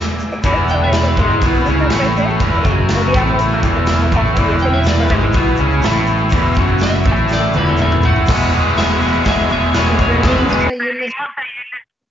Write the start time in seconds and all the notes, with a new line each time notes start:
Already playing: E4 G#4 D5
0.08 shaker
0.19 shaker
0.32 shaker
0.42 E1 E2 E3 E4 G#4 B4, kick, crash, shaker
0.56 shaker
0.68 G5, shaker
0.84 E5
0.93 D5, snare, crash, shaker
1.06 B4, shaker
1.17 G#1 G#2 G#3 G4, kick, shaker
1.29 E4, shaker
1.40 B1 B2 E4, kick, crash, shaker
1.45 B3
1.55 shaker
1.66 C#2 C#3 C#4, shaker
1.79 shaker
1.90 A1 A2 A3, snare, crash, shaker
2.05 shaker
2.17 shaker
2.29 shaker
2.40 E1 E2 E3, kick, crash, shaker
2.53 shaker
2.64 F#1 F#2 F#3, kick, shaker
2.89 snare, crash, shaker
3.02 shaker
3.14 A1 A2 A3, kick, shaker
3.27 shaker
3.39 crash, shaker
3.51 shaker
3.63 E1 E2 E3, kick, shaker
3.75 shaker
3.87 snare, crash, shaker
4.00 shaker
4.12 A1 A2 A3, kick, shaker
4.25 shaker
4.35 E1 E2 E3 E4 B4 G#5, kick, crash, shaker
4.48 shaker
4.59 G5, shaker
4.73 E5
4.84 D5, snare, crash, shaker
4.96 shaker
5.00 B4
5.08 G#1 G#2 G#3 G4, kick, shaker
5.20 E4, shaker
5.33 B1 B2 B3 E4, kick, crash, shaker
5.45 shaker
5.56 C#2 C#3 C#4, shaker
5.71 shaker
5.82 A1 A2 A3, snare, crash, shaker
5.95 shaker
6.06 shaker
6.17 shaker
6.30 E1 E2 E3, kick, crash, shaker
6.42 shaker
6.54 F#1 F#2, kick, shaker
6.59 F#3
6.67 shaker
6.79 snare, crash, shaker
6.83 E5
6.91 shaker
7.03 A1 A2, kick, shaker
7.07 A3
7.16 shaker
7.28 snare, shaker
7.33 D5
7.41 shaker
7.53 E1 E2 E3 B4, high tom, shaker
7.58 B4
7.66 A4, shaker
7.77 mid tom, shaker
7.82 E5
7.90 mid tom, shaker
8.02 A1 A2 A3 F#5, floor tom, shaker
8.15 floor tom, shaker
8.26 E1 E2 B2 E3 G#3 E4 G#4 B4, kick, snare, crash, shaker
8.30 B3 G#4
8.39 shaker
8.52 E2 B2 E3 G#3 B3 G#4, shaker
8.64 shaker
8.76 E1 E2 B2 E3 G#3 B3 G#4 E5, snare, open hi-hat, shaker
8.88 shaker
9.00 E1 E2 B2 E3 G#3 B3 G#4, shaker
9.25 E1 E2 B2 E3 G#3 B3 G#4, kick, snare, open hi-hat, shaker
9.29 E5
9.38 shaker
9.49 E1 E2 B2 E3 G#3 B3 G#4 E5, shaker
9.62 shaker
9.73 E1 E2 B2 E3 G#3 B3 G#4, snare, open hi-hat, shaker
9.77 C#5
9.97 E1 E2 B2 E3 G#3 B3 G#4 C#5, kick, shaker
10.12 shaker
10.22 E1 E2 B2 E3 G#3 B3 G#4, kick, snare, open hi-hat, shaker
10.28 B4
10.37 shaker
10.47 E1 E2 B2 E3 G#3 B3 G#4, shaker
10.61 shaker